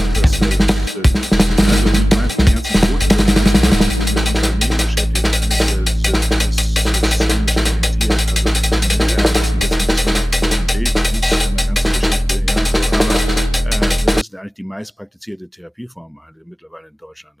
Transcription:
Already playing: sub bass E1
0.15 sub bass G1, closed hi-hat
0.24 kick
0.33 closed hi-hat
0.41 snare
0.51 closed hi-hat
0.59 snare
0.68 snare, closed hi-hat
0.87 closed hi-hat
1.04 sub bass E1, kick, closed hi-hat
1.14 snare
1.23 closed hi-hat
1.31 sub bass E1, snare
1.39 snare, closed hi-hat
1.50 snare
1.57 sub bass G1, snare, closed hi-hat
1.62 snare, closed hi-hat
1.67 snare, closed hi-hat
1.72 snare, closed hi-hat
1.76 closed hi-hat
1.85 snare
1.93 snare, closed hi-hat
2.11 snare, closed hi-hat
2.29 closed hi-hat
2.38 sub bass B1, snare
2.47 sub bass E1, kick, closed hi-hat
2.56 closed hi-hat
2.64 open hi-hat
2.74 sub bass E1, snare
2.83 snare, closed hi-hat
3.00 sub bass G1, closed hi-hat
3.10 snare, closed hi-hat
3.18 snare, closed hi-hat
3.28 snare, closed hi-hat
3.36 snare, closed hi-hat
3.45 snare, closed hi-hat
3.54 sub bass B1, snare, closed hi-hat
3.63 snare, closed hi-hat
3.71 sub bass D1, snare, closed hi-hat
3.80 snare, closed hi-hat
3.90 sub bass A1, closed hi-hat
3.99 snare
4.07 closed hi-hat
4.16 snare
4.26 closed hi-hat
4.34 snare
4.43 snare, closed hi-hat
4.61 closed hi-hat
4.70 snare
4.79 snare, closed hi-hat
4.97 closed hi-hat
5.15 closed hi-hat
5.24 snare
5.33 closed hi-hat
5.42 closed hi-hat
5.50 open hi-hat
5.60 snare
5.68 closed hi-hat
5.86 closed hi-hat
6.04 closed hi-hat
6.13 snare
6.22 closed hi-hat
6.31 snare
6.40 closed hi-hat
6.58 closed hi-hat
6.76 closed hi-hat
6.85 snare
6.94 closed hi-hat
7.03 snare
7.11 closed hi-hat
7.20 snare
7.29 snare, closed hi-hat
7.48 closed hi-hat
7.56 snare
7.65 snare, closed hi-hat
7.83 closed hi-hat
8.01 closed hi-hat
8.10 snare
8.19 closed hi-hat
8.27 closed hi-hat
8.36 closed hi-hat
8.45 snare
8.55 closed hi-hat
8.63 closed hi-hat
8.72 snare
8.82 closed hi-hat
8.90 closed hi-hat
9.00 snare
9.08 closed hi-hat
9.18 snare
9.25 snare, closed hi-hat
9.34 snare, closed hi-hat
9.43 closed hi-hat
9.61 sub bass E1, closed hi-hat
9.71 snare
9.79 closed hi-hat
9.88 snare
9.97 closed hi-hat
10.06 snare
10.15 snare, closed hi-hat
10.32 closed hi-hat
10.42 snare
10.51 snare, closed hi-hat
10.68 closed hi-hat
10.85 closed hi-hat
10.95 snare
11.04 closed hi-hat
11.14 closed hi-hat
11.22 open hi-hat
11.31 snare
11.40 closed hi-hat
11.58 closed hi-hat
11.76 closed hi-hat
11.85 snare
11.94 closed hi-hat
12.03 snare
12.12 closed hi-hat
12.29 closed hi-hat
12.48 closed hi-hat
12.56 snare
12.65 closed hi-hat
12.74 snare
12.82 closed hi-hat
12.92 snare
13.00 snare, closed hi-hat
13.10 snare, closed hi-hat
13.14 snare, closed hi-hat
13.18 closed hi-hat
13.28 snare
13.36 snare, closed hi-hat
13.54 closed hi-hat
13.71 closed hi-hat
13.82 snare
13.90 closed hi-hat
13.98 closed hi-hat
14.08 snare, closed hi-hat
14.17 snare, closed hi-hat

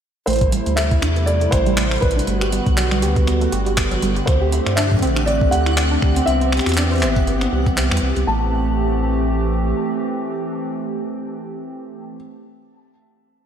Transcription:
0.26 sub bass A1, analog synth pad C3 G3 A3 E4, synth pluck A3, felt piano C5, synth texture F#5, closed hi-hat
0.30 closed hi-hat
0.33 closed hi-hat
0.36 closed hi-hat
0.39 closed hi-hat
0.41 kick, closed hi-hat
0.52 synth pluck G3, closed hi-hat
0.66 sub bass D2, synth pluck A3, closed hi-hat
0.76 synth pluck A4, felt piano E5, clap, closed hi-hat
0.91 kick, closed hi-hat
1.02 sub bass E2, synth pluck D4, finger snap, closed hi-hat
1.16 synth pluck B3, closed hi-hat
1.26 synth pluck A4, felt piano D5, closed hi-hat
1.41 synth pluck A3, closed hi-hat
1.51 sub bass A1, felt piano C5, finger snap, kick, closed hi-hat
1.66 synth pluck G3, closed hi-hat
1.77 synth pluck A3, clap
1.91 synth pluck A4, finger snap, closed hi-hat
1.94 closed hi-hat
1.96 closed hi-hat
1.98 closed hi-hat
2.00 sub bass A1, felt piano B4, closed hi-hat
2.02 kick, closed hi-hat
2.11 closed hi-hat
2.16 synth pluck D4, closed hi-hat
2.27 sub bass G1, analog synth pad D3 B3 F#4, synth pluck A3, closed hi-hat
2.41 synth pluck G4, finger snap, closed hi-hat
2.52 synth pluck G3, closed hi-hat
2.66 sub bass B1, kick, closed hi-hat
2.77 synth pluck F#3, clap, closed hi-hat
2.91 synth pluck G3, finger snap, closed hi-hat
3.02 sub bass D2, synth pluck G4, closed hi-hat
3.16 kick, closed hi-hat
3.27 synth pluck B3, finger snap, closed hi-hat
3.41 synth pluck A3, closed hi-hat
3.52 sub bass G1, synth pluck G4, closed hi-hat
3.66 synth pluck G3, closed hi-hat
3.77 finger snap, kick, clap, closed hi-hat
3.91 synth pluck F#3, closed hi-hat
4.02 sub bass G1, synth pluck G3, closed hi-hat
4.16 synth pluck G4, closed hi-hat
4.26 sub bass D2, analog synth pad A3 C4 G4, felt piano C5, finger snap, kick, closed hi-hat
4.41 synth pluck G4
4.52 synth pluck E4, closed hi-hat
4.66 sub bass G2, synth pluck D5, finger snap, closed hi-hat
4.76 synth pluck D4, felt piano E5, clap, closed hi-hat
4.91 kick, closed hi-hat
4.94 kick
4.97 kick, closed hi-hat
5.00 sub bass A1, synth pluck C4, kick, closed hi-hat
5.16 synth pluck D4, finger snap, closed hi-hat
5.26 felt piano D5, synth pluck D5, closed hi-hat
5.41 kick
5.51 sub bass D2, synth pluck G4, felt piano F#5, closed hi-hat
5.66 synth pluck E4, finger snap, closed hi-hat
5.77 synth pluck D5, clap, closed hi-hat
5.91 synth pluck D4
6.02 sub bass D2, finger snap, kick
6.16 synth pluck C4, closed hi-hat
6.26 sub bass C2, analog synth pad E3 B3, synth pluck C4, felt piano E5, closed hi-hat
6.41 synth pluck C5, closed hi-hat
6.52 finger snap, closed hi-hat
6.57 finger snap, closed hi-hat
6.61 closed hi-hat
6.66 sub bass E2, synth pluck F#4, finger snap, closed hi-hat
6.69 finger snap, closed hi-hat
6.74 clap, closed hi-hat
6.77 synth pluck D4, closed hi-hat
6.91 synth pluck C5, closed hi-hat
6.93 closed hi-hat
6.96 closed hi-hat
6.98 closed hi-hat
7.00 sub bass G1, finger snap, clap, closed hi-hat
7.02 synth pluck C4, closed hi-hat
7.16 kick, closed hi-hat
7.27 synth pluck B3, closed hi-hat
7.41 synth pluck C4, finger snap, closed hi-hat
7.52 sub bass C2, synth pluck G4
7.66 kick, closed hi-hat
7.77 synth pluck C4, clap, closed hi-hat
7.91 sub bass E2, synth pluck G3, finger snap, closed hi-hat
7.97 closed hi-hat
8.02 sub bass C2, synth pluck C4
8.16 sub bass C2, synth pluck G4, closed hi-hat
8.27 sub bass A1, analog synth pad E3 A3 C4 G4, synth pluck A3, felt piano A5

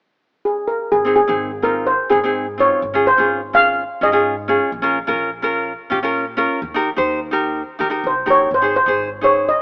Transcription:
0.45 steel pan G#4
0.68 steel pan A#4
0.92 upright bass G#1, steel pan G#4
1.05 ukulele C4 D#4 G#4
1.16 steel pan G#4
1.28 upright bass G#1, ukulele C4 D#4 G#4
1.62 ukulele C4 D#4 F4, steel pan A#4
1.87 steel pan C5
2.10 upright bass G#2, ukulele C4 D#4 G#4, steel pan G#4
2.24 ukulele C4 D#4 G#4
2.58 ukulele C4 D#4 F4, steel pan C#5
2.82 upright bass G#1
2.94 ukulele C#4 F4 G#4
3.07 steel pan C5
3.18 upright bass G#1, ukulele C#4 F4 G#4
3.53 ukulele C#4 F4 G#4, steel pan F5
4.01 upright bass G#2, ukulele C#4 F4 G#4, steel pan D#5
4.12 ukulele C#4 F4 G#4
4.48 ukulele C#4 F4 G#4
4.72 upright bass A#1
4.82 ukulele C#4 F4 A#4
5.07 upright bass A#1, ukulele C#4 F4 A#4
5.42 ukulele C#4 F4 A#4
5.90 upright bass A#2, ukulele C#4 F4 G4
6.03 ukulele C#4 F4 A#4
6.37 ukulele C#4 F4 A#4
6.62 upright bass D#2
6.74 ukulele D#4 G4 A#4
6.96 upright bass D#2, ukulele D#4 G4 C5
7.31 ukulele D#4 G4 A#4
7.79 upright bass D#3, ukulele D#4 G4 A#4
7.90 ukulele D#4 G4 A#4
8.04 upright bass C2, steel pan C5
8.26 upright bass A#1, ukulele D#4 G4 A#4
8.30 steel pan C#5
8.51 upright bass G#1, steel pan C5
8.62 ukulele D#4 G#4 C5
8.76 steel pan C5
8.86 upright bass G#1, ukulele D#4 G#4 C5
9.21 ukulele D#4 G#4 C5, steel pan C#5
9.49 steel pan D#5

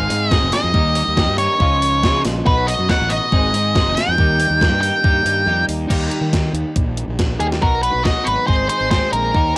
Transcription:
Already playing: clean electric guitar G#2 D#3 G#3 D#4, lead electric guitar F5
0.09 fingered electric bass G#2, clean electric guitar G#3 C4 D#4 G#4, open hi-hat
0.31 clean electric guitar G#2 D#3 G#3 C4 D#4 G#4, lead electric guitar D#5, kick, snare
0.42 fingered electric bass F1
0.52 clean electric guitar G#3 C4 D#4 G#4, lead electric guitar D#5, snare, open hi-hat
0.64 fingered electric bass F2
0.74 fingered electric bass D#2, clean electric guitar D#3 G3 A#3 D#4 G4, kick
0.95 clean electric guitar A#3 D#4 G4, open hi-hat
1.08 fingered electric bass D#2
1.16 clean electric guitar G3 A#3 D#4 G4, kick, snare
1.29 fingered electric bass G2
1.38 clean electric guitar D#3 G3 A#3 D#4 G4, lead electric guitar C#5, open hi-hat
1.59 fingered electric bass C#2, clean electric guitar C#3 F3 G#3 D#4 F4, kick
1.80 clean electric guitar G#3 D#4 F4, open hi-hat
2.02 clean electric guitar C#3 F3 G#3 D#4 F4, fingered electric bass C#3, kick, snare
2.24 fingered electric bass A#1, clean electric guitar G#3 D#4 F4, snare, open hi-hat
2.45 fingered electric bass B1, clean electric guitar B2 F#3 B3 D#4 F#4, lead electric guitar B4, kick
2.67 clean electric guitar B3 D#4 F#4, lead electric guitar D#5, open hi-hat
2.79 fingered electric bass F#2
2.89 clean electric guitar F#3 B3 D#4 F#4, lead electric guitar F#5, kick, snare
3.00 fingered electric bass A1
3.09 clean electric guitar B2 F#3 B3 D#4 F#4, lead electric guitar D#5, open hi-hat
3.32 fingered electric bass G#1, clean electric guitar G#2 D#3 G#3 C4 D#4 G#4, kick
3.53 fingered electric bass G#2, clean electric guitar G#3 C4 D#4 G#4, open hi-hat
3.75 clean electric guitar G#2 D#3 G#3 C4 D#4 G#4, kick, snare
3.86 fingered electric bass F1
3.95 clean electric guitar G#3 C4 D#4 G#4, lead electric guitar G5, snare, open hi-hat
4.08 fingered electric bass F2
4.17 fingered electric bass D#2, clean electric guitar D#3 G3 A#3 D#4 G4, kick
4.39 clean electric guitar A#3 D#4 G4, open hi-hat
4.50 fingered electric bass D#2
4.61 clean electric guitar G3 A#3 D#4 G4, kick, snare
4.72 fingered electric bass G2
4.81 clean electric guitar D#3 G3 A#3 D#4 G4, lead electric guitar G5, open hi-hat
5.03 fingered electric bass G2, clean electric guitar D#3 G3 A#3 D#4 G4, kick
5.25 fingered electric bass G2, clean electric guitar A#3 D#4 G4, open hi-hat
5.46 fingered electric bass F2, clean electric guitar D#3 G3 A#3 D#4 G4
5.68 fingered electric bass D#2, clean electric guitar A#3 D#4 G4, open hi-hat
5.89 fingered electric bass D#2, clean electric guitar D#3 G3 A#3 D#4 G4, kick, closed hi-hat, crash
6.11 closed hi-hat
6.21 fingered electric bass D#3
6.33 kick, snare, closed hi-hat
6.53 fingered electric bass D#2, closed hi-hat
6.76 fingered electric bass A#1, kick, closed hi-hat
6.97 closed hi-hat
7.07 fingered electric bass A#1
7.19 kick, snare, closed hi-hat
7.39 fingered electric bass D#2, clean electric guitar D#3 G3 A#3 D#4 G4, lead electric guitar G#4, closed hi-hat
7.52 snare
7.61 fingered electric bass B1, clean electric guitar B2 F#3 B3 D#4 F#4, lead electric guitar A#4, kick
7.83 clean electric guitar F#3 B3 D#4 F#4, lead electric guitar B4, closed hi-hat
7.94 fingered electric bass B1
8.04 clean electric guitar F#3 B3 D#4 F#4, lead electric guitar D#5, kick, snare
8.25 fingered electric bass G#1, clean electric guitar F#3 B3 D#4 F#4, lead electric guitar B4, closed hi-hat
8.47 fingered electric bass G#1, clean electric guitar G#2 D#3 G#3 C4 D#4 G#4, lead electric guitar C5, kick
8.69 clean electric guitar G#3 C4 D#4 G#4, lead electric guitar C5, closed hi-hat
8.81 fingered electric bass G#1
8.90 clean electric guitar G#2 D#3 G#3 C4 D#4 G#4, lead electric guitar C5, kick, snare
9.13 fingered electric bass A#1, clean electric guitar G#3 C4 D#4 G#4, lead electric guitar A#4, closed hi-hat
9.34 fingered electric bass D#2, clean electric guitar D#3 G3 A#3 D#4 G4, kick

